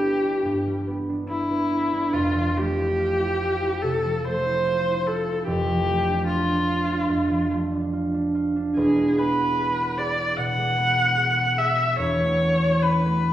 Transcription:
Already playing: G1 G2 G3 B3 D4 G4
0.02 E4
0.24 D4
0.45 G2
0.67 G3
0.87 B3
1.09 D4
1.29 E4
1.51 B3
1.71 E4
1.92 D4
2.12 F1 F2 F4
2.34 F3
2.56 A3 G4
2.78 E4
2.99 F4
3.20 E4
3.42 F4
3.62 E4
3.82 C3 A4
4.05 F3
4.25 A3 C5
4.46 E4
4.67 F4
4.89 E4
5.07 F4 A4
5.28 E4
5.47 F1 F2 G4
5.67 F3
5.86 A3
6.07 D4
6.27 F4
6.49 D4
6.70 F4
6.89 D4
7.09 F2
7.30 F3
7.51 A3
7.71 D4
7.93 F4
8.14 D4
8.35 F4
8.56 D4
8.76 E1 E2 G#4
8.99 G#3
9.19 B3 B4
9.39 F#4
9.59 G#4
9.80 F#4
9.98 G#4 D5
10.18 F#4
10.37 B2 F#5
10.57 G#3
10.77 B3
10.98 F#4
11.17 G#4
11.38 F#4
11.58 G#4 E5
11.79 F#4
11.98 E1 E2 C#5
12.20 A3
12.41 C#4
12.63 F#4
12.83 C#4 B4
13.06 A3
13.27 C#4

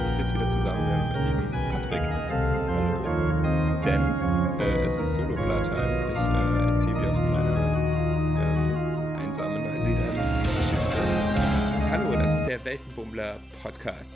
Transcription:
Already playing: A#1 A#2 A#4 G5
0.36 G4
0.75 D#2 D#3 G#4
1.14 C#2 C#3 A#4
1.53 B1 B2 B4 G#5
1.72 F#5
1.91 D#2 D#3 G#4 F5
2.11 D#5
2.30 C2 C3 A4 F5
2.68 F2 F3 C5
3.06 D#2 D#3 F4 C#5
3.44 C4 D#5
3.83 C#2 C#3 C#4 F5
4.21 F2 F3 C#5
4.59 B1 B2 D#4 B4
4.98 D#2 D#3 A#4
5.37 G#1 G#2 F4 C#5
5.76 B1 B2 D#5
6.15 A#1 A#2 D4 F5
6.55 D5
6.95 D#2 D#3 D#4 D#5
7.15 F4
7.35 F#4
7.55 G#4
7.75 F#4
7.95 F4
8.16 D#4
8.36 G#4
8.56 F#4
8.76 F4
8.97 D#4
9.18 C#4
9.38 D#4 D#5
9.77 A#1 A#2
10.17 C#2 C#3 F5
10.56 D#2 D#3 F#5
10.76 C#5
10.96 F2 F3 G#3 D#5
11.34 C#2 C#3 F5
11.54 F#5
11.73 D2 D3 F5
11.80 D#5
11.87 F5
12.12 D#2 D#3 D#5

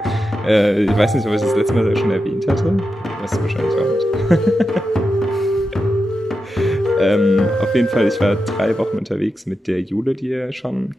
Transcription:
Already playing: G5
0.05 frame drum, darbuka dum
0.33 darbuka tek, frame drum
0.88 F5, frame drum, darbuka dum
1.02 G5
1.32 C5
1.41 G4, darbuka tek, frame drum
1.69 frame drum, darbuka dum
1.96 darbuka tek, frame drum
2.38 darbuka ka
2.50 frame drum, darbuka dum
2.79 darbuka tek
2.93 darbuka ka
3.05 darbuka tek, frame drum
3.19 darbuka ka
3.32 G4, frame drum, darbuka dum
3.58 A#4, darbuka tek, frame drum
3.73 C5
3.87 A#4
4.01 darbuka ka
4.07 G4
4.13 A4, frame drum, darbuka dum
4.42 A#4
4.67 A4, darbuka tek, frame drum
4.95 G4, frame drum, darbuka dum
5.22 darbuka tek, frame drum
5.64 darbuka ka
5.75 frame drum, darbuka dum
6.04 A4
6.31 darbuka tek, frame drum
6.50 A4
6.56 G4, frame drum, darbuka dum
6.85 A#4, darbuka tek
6.99 C5
7.11 A#4
7.25 darbuka ka
7.38 C5, frame drum, darbuka dum
7.66 C5
7.92 A#4, darbuka tek, frame drum
8.20 A4, darbuka dum, frame drum
8.48 darbuka tek, frame drum
8.75 darbuka ka
8.89 darbuka ka

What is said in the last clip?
äh, ich weiß nicht, ob ich das letzte Mal schon erwähnt hatte. Weißt du wahrscheinlich auch nicht. ähm, auf jeden Fall, ich war drei Wochen unterwegs mit der Jule, die ihr schon